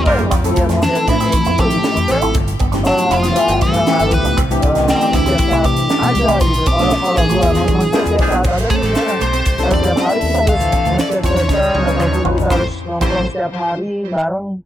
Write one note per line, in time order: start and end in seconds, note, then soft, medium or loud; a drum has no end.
0.00 0.34 F3 medium
0.00 0.34 A#3 medium
0.00 0.34 C#4 medium
0.00 0.34 D#4 medium
0.00 0.34 F4 medium
0.00 0.34 G4 medium
0.05 0.15 G2 medium
0.05 0.22 G3 loud
0.05 0.22 A#3 medium
0.05 0.22 F4 loud
0.05 0.22 A#4 loud
0.05 muted clean electric guitar stroke soft
0.05 kick loud
0.05 open hi-hat medium
0.18 0.28 F#2 medium
0.18 0.29 A#3 medium
0.18 closed hi-hat medium
0.31 0.49 F2 loud
0.31 0.41 F4 medium
0.31 kick loud
0.31 closed hi-hat medium
0.31 shaker medium
0.44 0.83 F3 loud
0.44 0.83 A3 loud
0.44 0.83 C4 loud
0.44 0.84 E4 loud
0.44 0.84 A4 loud
0.44 closed hi-hat medium
0.44 shaker medium
0.56 0.83 F2 loud
0.56 muted clean electric guitar stroke soft
0.56 kick loud
0.56 closed hi-hat medium
0.69 0.79 C4 medium
0.69 snare soft
0.69 closed hi-hat soft
0.69 shaker medium
0.82 1.06 D4 medium
0.82 muted clean electric guitar stroke soft
0.82 snare loud
0.82 shaker medium
0.95 1.44 F3 medium
0.95 1.44 A3 medium
0.95 1.44 C4 medium
0.95 1.44 E4 medium
0.95 1.44 A4 medium
0.95 closed hi-hat medium
0.95 shaker medium
1.08 1.25 A2 medium
1.08 1.18 D4 medium
1.08 1.60 E4 medium
1.08 kick medium
1.08 snare soft
1.08 closed hi-hat medium
1.08 shaker medium
1.20 1.30 C4 medium
1.20 snare soft
1.20 closed hi-hat medium
1.20 shaker medium
1.32 muted clean electric guitar stroke soft
1.32 kick medium
1.32 closed hi-hat loud
1.32 shaker medium
1.45 1.55 F2 loud
1.45 1.56 E4 medium
1.45 closed hi-hat medium
1.45 shaker medium
1.58 1.76 F3 medium
1.58 2.07 F3 medium
1.58 2.07 A3 medium
1.58 2.07 C4 medium
1.58 1.69 C4 medium
1.58 2.08 E4 medium
1.58 2.12 G4 loud
1.58 2.08 A4 medium
1.58 kick medium
1.58 closed hi-hat medium
1.58 shaker medium
1.70 closed hi-hat medium
1.70 shaker medium
1.83 1.94 D4 medium
1.83 snare loud
1.83 shaker medium
1.96 2.05 F2 medium
1.96 muted clean electric guitar stroke soft
1.96 closed hi-hat medium
1.96 shaker medium
2.08 2.19 A1 loud
2.08 2.34 A4 medium
2.08 closed hi-hat medium
2.08 shaker medium
2.22 2.31 G#1 medium
2.22 2.35 F3 medium
2.22 2.35 A3 medium
2.22 2.35 C4 medium
2.22 2.32 E4 medium
2.22 2.35 E4 medium
2.22 2.35 A4 medium
2.22 closed hi-hat medium
2.22 shaker soft
2.34 2.53 G1 loud
2.34 kick loud
2.34 closed hi-hat medium
2.34 shaker medium
2.47 muted clean electric guitar stroke soft
2.47 closed hi-hat medium
2.47 shaker soft
2.59 2.87 G1 medium
2.59 2.70 B3 medium
2.59 kick medium
2.59 closed hi-hat medium
2.72 3.21 F3 medium
2.72 3.22 A3 medium
2.72 3.22 B3 medium
2.72 2.82 D4 medium
2.72 3.22 E4 medium
2.72 3.22 G4 medium
2.72 snare soft
2.72 closed hi-hat soft
2.72 shaker soft
2.84 3.12 D4 medium
2.84 muted clean electric guitar stroke soft
2.84 snare loud
2.84 shaker medium
2.98 closed hi-hat medium
2.98 shaker medium
3.10 3.28 F1 medium
3.10 3.20 E4 medium
3.10 3.58 F4 loud
3.10 closed hi-hat medium
3.10 shaker medium
3.23 3.33 B3 medium
3.23 snare soft
3.23 closed hi-hat medium
3.23 shaker medium
3.36 3.75 F3 medium
3.36 3.75 A3 medium
3.36 3.75 B3 medium
3.36 3.75 E4 medium
3.36 3.75 G4 medium
3.36 closed hi-hat loud
3.36 shaker medium
3.48 3.63 G1 loud
3.48 closed hi-hat medium
3.48 shaker medium
3.61 3.79 G2 loud
3.61 3.71 G3 medium
3.61 4.14 A4 loud
3.61 kick medium
3.61 closed hi-hat medium
3.61 shaker soft
3.74 closed hi-hat medium
3.74 shaker medium
3.87 4.35 F3 medium
3.87 3.97 A3 medium
3.87 4.36 A3 medium
3.87 4.36 B3 medium
3.87 4.36 E4 medium
3.87 4.36 G4 loud
3.87 snare loud
3.87 shaker medium
3.99 4.09 G1 medium
3.99 closed hi-hat medium
3.99 shaker soft
4.11 4.21 D2 medium
4.11 4.37 B4 loud
4.11 muted clean electric guitar stroke soft
4.11 kick medium
4.11 closed hi-hat medium
4.11 shaker medium
4.24 4.33 C#2 medium
4.24 4.35 D4 medium
4.24 closed hi-hat medium
4.24 shaker soft
4.37 4.55 C2 loud
4.37 4.47 C4 loud
4.37 kick loud
4.37 closed hi-hat medium
4.37 shaker medium
4.51 4.89 E3 loud
4.51 4.89 A3 medium
4.51 4.90 C4 loud
4.51 4.90 D4 loud
4.51 4.90 G4 loud
4.51 closed hi-hat medium
4.51 shaker soft
4.62 4.90 C2 loud
4.62 muted clean electric guitar stroke soft
4.62 kick loud
4.62 closed hi-hat medium
4.75 4.85 D4 medium
4.75 snare soft
4.75 closed hi-hat medium
4.75 shaker soft
4.88 5.16 C4 medium
4.88 muted clean electric guitar stroke soft
4.88 snare loud
4.88 shaker medium
5.01 5.50 E3 medium
5.01 5.50 A3 medium
5.01 5.50 C4 medium
5.01 5.50 D4 medium
5.01 5.50 G4 medium
5.01 closed hi-hat medium
5.01 shaker medium
5.13 5.31 D2 medium
5.13 5.24 D4 medium
5.13 5.65 E4 loud
5.13 kick loud
5.13 snare soft
5.13 closed hi-hat medium
5.13 shaker medium
5.26 5.36 C4 medium
5.26 snare soft
5.26 closed hi-hat medium
5.26 shaker soft
5.38 muted clean electric guitar stroke soft
5.38 kick loud
5.38 closed hi-hat loud
5.38 shaker medium
5.51 5.60 C2 loud
5.51 5.62 E4 medium
5.51 closed hi-hat medium
5.51 shaker soft
5.64 5.82 C3 medium
5.64 6.13 E3 medium
5.64 6.13 A3 medium
5.64 5.74 C4 medium
5.64 6.13 C4 medium
5.64 6.13 D4 medium
5.64 6.13 G4 medium
5.64 6.41 G4 medium
5.64 kick medium
5.64 closed hi-hat medium
5.64 shaker medium
5.76 closed hi-hat medium
5.76 shaker medium
5.89 6.00 D4 medium
5.89 snare loud
5.89 shaker medium
6.02 6.11 B2 loud
6.02 muted clean electric guitar stroke soft
6.02 closed hi-hat medium
6.02 shaker soft
6.15 6.24 C#2 medium
6.15 closed hi-hat medium
6.15 shaker soft
6.27 6.41 C2 medium
6.27 6.40 E3 medium
6.27 6.41 A3 medium
6.27 6.41 C4 medium
6.27 6.41 D4 medium
6.27 6.38 E4 medium
6.27 6.41 G4 medium
6.27 closed hi-hat medium
6.27 shaker medium
6.40 6.58 B1 loud
6.40 6.67 F4 loud
6.40 kick loud
6.40 closed hi-hat medium
6.40 shaker medium
6.53 muted clean electric guitar stroke soft
6.53 closed hi-hat medium
6.53 shaker medium
6.66 6.93 B1 loud
6.66 6.76 C4 medium
6.66 7.14 G4 loud
6.66 kick medium
6.66 closed hi-hat medium
6.66 shaker medium
6.78 7.27 F3 medium
6.78 7.28 A3 medium
6.78 7.28 B3 medium
6.78 6.89 D4 medium
6.78 7.28 D4 medium
6.78 7.28 A4 medium
6.78 snare soft
6.78 closed hi-hat medium
6.78 shaker medium
6.91 muted clean electric guitar stroke soft
6.91 snare loud
6.91 shaker medium
7.04 closed hi-hat medium
7.04 shaker medium
7.17 7.35 A1 medium
7.17 7.27 B3 medium
7.17 8.15 G#4 loud
7.17 kick medium
7.17 closed hi-hat medium
7.17 shaker medium
7.29 7.40 A3 medium
7.29 closed hi-hat medium
7.29 shaker soft
7.41 7.52 E2 loud
7.41 7.81 F3 medium
7.41 7.81 B3 medium
7.41 7.81 D4 medium
7.41 7.81 E4 medium
7.41 7.81 G#4 medium
7.41 kick medium
7.41 closed hi-hat loud
7.41 shaker medium
7.55 7.64 E2 loud
7.55 snare soft
7.55 closed hi-hat medium
7.55 shaker soft
7.68 7.85 E3 loud
7.68 7.78 G#3 medium
7.68 kick loud
7.68 closed hi-hat medium
7.68 shaker soft
7.80 closed hi-hat medium
7.80 shaker medium
7.92 8.41 F3 loud
7.92 8.05 F3 medium
7.92 8.03 G#3 medium
7.92 8.05 G#3 medium
7.92 8.41 B3 medium
7.92 8.42 D4 medium
7.92 8.04 D4 medium
7.92 8.42 E4 medium
7.92 8.42 G#4 loud
7.92 8.05 G#4 medium
7.92 snare loud
7.92 shaker medium
8.06 8.14 E2 medium
8.06 closed hi-hat medium
8.06 shaker soft
8.18 8.28 B1 medium
8.18 8.36 F3 loud
8.18 8.36 G#3 loud
8.18 8.36 D4 loud
8.18 8.36 G#4 loud
8.18 muted clean electric guitar stroke soft
8.18 kick loud
8.18 open hi-hat medium
8.31 8.40 A#1 medium
8.31 8.41 B3 medium
8.31 closed hi-hat medium
8.31 shaker medium
8.44 8.62 A1 loud
8.44 10.19 A3 medium
8.44 10.19 C4 medium
8.44 10.19 G4 medium
8.44 10.19 C5 loud
8.44 kick loud
8.44 crash medium
8.44 shaker medium
8.57 muted clean electric guitar stroke soft
8.57 closed hi-hat medium
8.57 shaker soft
8.69 8.79 A3 medium
8.69 9.22 A4 medium
8.69 kick loud
8.69 closed hi-hat medium
8.69 shaker medium
8.82 8.91 A1 loud
8.82 8.92 G3 medium
8.82 snare soft
8.82 closed hi-hat soft
8.82 shaker medium
8.95 muted clean electric guitar stroke soft
8.95 snare loud
8.95 shaker medium
9.08 closed hi-hat medium
9.08 shaker medium
9.21 9.38 B1 medium
9.21 9.30 A3 medium
9.21 9.68 C5 medium
9.21 closed hi-hat medium
9.21 shaker medium
9.33 9.43 C4 medium
9.33 closed hi-hat medium
9.33 shaker soft
9.46 9.64 C2 loud
9.46 kick medium
9.46 closed hi-hat loud
9.46 shaker medium
9.58 9.68 G3 medium
9.58 9.68 C4 medium
9.58 9.68 E4 medium
9.58 9.68 A4 loud
9.58 snare soft
9.58 closed hi-hat medium
9.58 shaker soft
9.70 9.89 E2 medium
9.70 9.90 G3 medium
9.70 9.90 C4 medium
9.70 9.81 D4 medium
9.70 9.91 E4 medium
9.70 9.91 A4 medium
9.70 9.96 D5 medium
9.70 kick medium
9.70 closed hi-hat medium
9.84 closed hi-hat medium
9.84 shaker medium
9.96 10.45 G3 medium
9.96 10.06 C4 medium
9.96 10.45 C4 medium
9.96 10.45 E4 medium
9.96 10.45 A4 medium
9.96 10.45 E5 medium
9.96 snare loud
9.96 shaker medium
10.09 muted clean electric guitar stroke soft
10.09 closed hi-hat medium
10.09 shaker medium
10.21 10.47 D#2 medium
10.21 open hi-hat medium
10.34 10.44 D4 medium
10.34 closed hi-hat medium
10.34 shaker soft
10.47 10.65 D2 medium
10.47 11.22 E3 medium
10.47 11.22 F3 medium
10.47 11.22 A3 medium
10.47 11.22 A4 loud
10.47 10.95 F5 loud
10.47 kick loud
10.47 closed hi-hat medium
10.47 shaker medium
10.60 11.09 E3 medium
10.60 11.08 F3 medium
10.60 11.08 D4 medium
10.60 11.09 C5 medium
10.60 muted clean electric guitar stroke soft
10.60 closed hi-hat medium
10.60 shaker soft
10.72 10.82 C4 medium
10.72 kick loud
10.72 closed hi-hat medium
10.72 shaker soft
10.85 10.95 D2 medium
10.85 10.95 A3 medium
10.85 closed hi-hat soft
10.85 shaker soft
10.99 11.07 D5 medium
10.99 snare loud
10.99 shaker medium
11.11 closed hi-hat medium
11.11 shaker medium
11.23 11.49 E2 medium
11.23 11.49 F3 medium
11.23 11.33 C4 medium
11.23 11.49 D4 medium
11.23 11.49 E4 medium
11.23 11.49 C5 loud
11.23 12.22 C#5 loud
11.23 kick medium
11.23 snare soft
11.23 closed hi-hat medium
11.23 shaker medium
11.37 snare soft
11.37 closed hi-hat medium
11.37 shaker soft
11.48 11.67 C#2 loud
11.48 12.24 F3 medium
11.48 12.24 G#3 medium
11.48 11.58 C#4 medium
11.48 12.24 D#4 medium
11.48 12.24 G#4 medium
11.48 kick medium
11.48 snare medium
11.48 shaker medium
11.61 muted clean electric guitar stroke soft
11.61 shaker medium
11.74 11.99 C#2 medium
11.74 high tom medium
11.86 12.16 F3 medium
11.86 11.96 C#4 medium
11.86 12.16 C#4 medium
11.86 12.16 D#4 medium
11.86 12.16 B4 loud
11.86 high tom medium
11.86 shaker soft
11.99 12.17 D#2 medium
11.99 muted clean electric guitar stroke soft
11.99 mid tom medium
11.99 shaker medium
12.12 12.22 D4 medium
12.12 shaker soft
12.24 12.43 A#1 medium
12.24 12.50 F3 loud
12.24 12.50 C#4 medium
12.24 12.51 D#4 medium
12.24 12.35 F4 medium
12.24 12.51 B4 loud
12.24 floor tom loud
12.38 floor tom medium
12.38 shaker soft
12.50 12.65 A1 medium
12.50 12.61 E3 medium
12.50 12.61 G3 medium
12.50 12.64 G3 medium
12.50 12.61 C4 medium
12.50 12.64 C4 medium
12.50 12.59 E4 medium
12.50 12.64 E4 medium
12.50 12.61 G4 medium
12.50 12.64 A4 medium
12.50 12.65 C5 medium
12.50 kick loud
12.50 snare medium
12.50 shaker medium
13.01 13.25 A1 loud
13.01 13.19 E3 medium
13.01 13.25 G3 medium
13.01 13.19 G3 medium
13.01 13.25 C4 medium
13.01 13.19 C4 medium
13.01 13.16 E4 medium
13.01 13.25 E4 medium
13.01 13.19 G4 loud
13.01 13.25 A4 medium
13.01 13.25 C5 medium
13.01 kick loud
13.01 crash medium
13.01 shaker medium